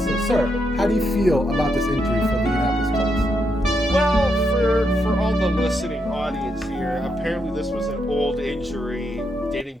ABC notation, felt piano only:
X:1
M:4/4
L:1/8
Q:1/4=125
K:F#m
V:1 name="Felt piano"
G, B, B E G, B, D E | G, A, C E G, A, C E | F, A, A D F, A, D B, | F, A, C E F, A, C E |
G, B, B E G, B, D E |]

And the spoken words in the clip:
So, sir, how do you feel about this injury for the Indianapolis Colts? Well, for for all the listening audience here, apparently this was an old injury dating